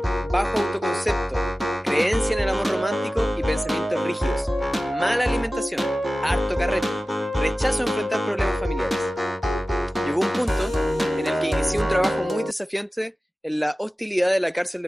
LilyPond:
<<
  \new Staff \with { instrumentName = "Soft synth lead" } { \time 4/4 \key aes \mixolydian \tempo 4 = 115 bes'4. r2 r8 | c''4 ees''8 des''8 c''8. ees''8. c''8 | des''8 des''8 f''4 r4 des''8 c''8 | c''4. c''4 aes'8 c''4 |
bes'2. r4 | bes'4. ees''16. ees''32 des''8 des''8 c''8 bes'8 | }
  \new Staff \with { instrumentName = "FM electric piano" } { \time 4/4 \key aes \mixolydian <f' ges' bes'>16 r16 <f' ges' bes'>16 r16 <f' ges' bes'>16 r16 <f' ges' aes'>16 r16 <f' ges' bes'>16 r16 <f' ges' bes'>16 r16 <f' ges' bes'>16 r16 <f' ges' bes'>16 r16 | <c' aes' bes'>16 r16 <c' aes' bes'>16 r16 <c' aes' bes'>16 r16 <c' aes' bes'>16 r16 <c' aes' bes'>16 r16 <c' aes' bes'>16 r16 <c' aes' bes'>16 r16 <c' aes' bes'>16 r16 | <des' f' c''>16 r16 <des' f' c''>16 r16 <des' f' c''>16 r16 <des' f' c''>16 r16 <des' f' c''>16 r16 <des' f' c''>16 r16 <des' f' c''>16 r16 <des' f' c''>16 r16 | <c' aes' bes'>16 r16 <c' aes' bes'>16 r16 <c' aes' bes'>16 r16 <c' aes' bes'>16 r16 <c' aes' bes'>16 r16 <c' aes' bes'>16 r16 <c' aes' c''>16 r16 <c' aes' bes'>16 r16 |
<f' ges' bes'>16 r16 <f' ges' bes'>16 r16 <f' ges' bes'>16 r16 <f' ges' bes'>16 r16 <f' ges' aes'>16 r16 <f' ges' aes'>16 r16 <f' ges' bes'>16 r16 <f' ges' bes'>16 r16 | <ees' ges' des''>16 r16 <ees' ges' des''>16 r16 <ees' ges' des''>16 r16 <ees' ges' des''>16 r16 <ees' ges' des''>16 r16 <ees' ges' des''>16 r16 <ees' ges' des''>16 r16 <ees' aes' c''>8 | }
  \new Staff \with { instrumentName = "Analog synth pad" } { \time 4/4 \key aes \mixolydian r1 | r1 | r1 | r1 |
r1 | <ees des' ges'>2.~ <ees des' ges'>8 <aes c' ees'>8 | }
  \new Staff \with { instrumentName = "Baritone saxophone" } { \clef bass \time 4/4 \key aes \mixolydian ges,8 r16 ges,16 ges,8 ges,8 ges,8 ges,8 ges,8 ges,8 | aes,8 r16 aes,16 aes,8 aes,8 aes,8 aes,8 aes,8 aes,8 | des,8 r16 des,16 des,8 des,8 des,8 r8 des,8 des,8 | aes,8 r16 aes,16 aes,8 aes,8 aes,8 aes,8 aes,8 aes,8 |
ges,8 r16 ges,16 ges,8 ges,8 ges,8 ges,8 ges,8 ges,8 | ees,8 ees,8 ees,8 ees,8 ees,8 ees,8 ees,8 r8 | }
  \new DrumStaff \with { instrumentName = "Drums" } \drummode { \time 4/4 bd8 bd8 sn4 bd8 bd8 sn8 sn16 sn16 | bd8 bd8 sn4 bd8 bd8 sn4 | bd8 bd8 sn4 bd4 sn4 | bd8 bd8 sn4 bd8 bd8 sn4 |
bd8 bd8 sn4 bd8 bd8 sn8 sn16 sn16 | <cymc hh bd>8 <hh bd>8 <hh sn>8 hh8 <hh bd>8 <hh bd>8 <hh sn>8 hh8 | }
>>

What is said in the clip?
Bajo autoconcepto. Creencia en el amor romántico y pensamientos rígidos. Mala alimentación. Harto carrete. Rechazo a enfrentar problemas familiares. Llegó un punto en el que inicié un trabajo muy desafiante en la hostilidad de la cárcel de